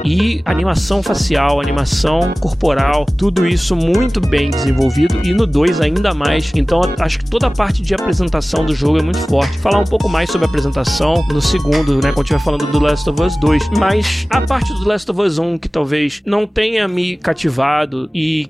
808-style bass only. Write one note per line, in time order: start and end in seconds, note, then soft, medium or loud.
0.05 0.41 D#2 medium
0.48 0.72 C#2 medium
0.77 1.01 A#1 loud
1.20 1.56 A#1 medium
1.64 1.88 A#1 medium
1.92 2.29 F#1 loud
2.36 2.72 F#1 medium
2.79 3.03 F1 medium
3.08 3.32 F1 loud
3.51 3.87 F1 medium
3.94 4.19 F1 loud
4.23 4.59 D#2 loud
4.66 5.03 D#2 medium
5.10 5.34 C#2 medium
5.39 5.63 A#1 loud
5.82 6.18 A#1 medium
6.25 6.49 A#1 medium
6.54 6.90 F#1 loud
6.97 7.34 F#1 medium
7.41 7.65 F1 medium
7.70 7.94 F1 loud
8.13 8.49 F1 medium
8.56 8.80 F1 loud
8.85 9.21 D#2 loud
9.28 9.64 D#2 medium
9.71 9.95 C#2 medium
10.00 10.24 A#1 loud
10.43 10.80 A#1 medium
10.87 11.11 A#1 loud
11.15 11.52 F#1 loud
11.59 11.95 F#1 medium
12.02 12.26 F1 medium
12.31 12.55 F1 loud
12.74 13.10 F1 medium
13.18 13.42 F1 loud
13.46 13.82 D#2 loud
13.89 14.26 D#2 loud
14.33 14.57 C#2 loud
14.62 14.86 A#1 loud